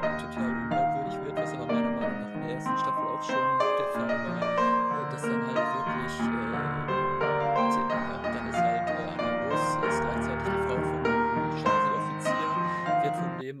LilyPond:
<<
  \new Staff \with { instrumentName = "Grand piano" } { \time 3/4 \key ees \major \tempo 4 = 93 << { r2. | r2. | r2. | r4. c''8 d''16 f''16 g''8 |
r2. | r2. | r2. | } \\ { ees''4 f''4 ees''8 d''8 | ees''4. r8 c''8 d''8~ | d''16 ees''8 d''16 c''4 bes'8 ees''8~ | ees''2 bes'8 c''8 |
ees''8 ees''8 f''8 ees''8 d''8 c''8 | bes'4. r8 bes'4 | c''4 ees''4 f''4 | } >> }
  \new Staff \with { instrumentName = "Grand piano" } { \clef bass \time 3/4 \key ees \major ees,8 bes,8 ees8 g8 ees8 bes8 | aes,8 ees8 c'8 ees'8 c'8 aes'8 | bes,8 f8 bes8 d8 bes8 f'8 | ees,8 bes,8 d8 g8 d8 bes8 |
<ees,, ees,>8 bes,8 f8 ees8 bes,8 ees8 | <ees,, ees,>8 bes,8 g8 ees8 bes,8 ees8 | <aes,, aes,>8 ees8 c'8 f8 ees8 f8 | }
>>